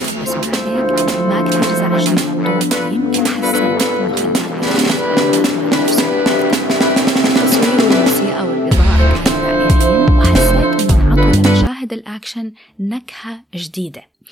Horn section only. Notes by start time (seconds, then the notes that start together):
0.26 E4 F4 A4 C5
0.53 E4 F4 A4 C5
1.62 E4 F4 A4 C5
1.90 E4 F4 A4 C5
2.44 D4 F4 A4 B4
2.71 D4 F4 A4 B4
3.42 D4 F4 A4 B4
3.53 D4 F4 A4 B4
3.80 D4 F4 A4 B4
4.62 D4 E4 G4 B4
4.89 D4 E4 G4 B4
5.71 D4 E4 G4 B4
5.99 D4 E4 G4 B4
6.80 D4 E4 G4 B4
7.35 D4 E4 G4 B4
7.62 D4 E4 G4 B4
7.90 D4 E4 G4 B4
8.99 E4 F4 A4 C5
9.26 E4 F4 A4 C5
10.35 E4 F4 A4 C5
10.62 E4 F4 A4 C5
11.17 D4 F4 A4 B4
11.44 D4 F4 A4 B4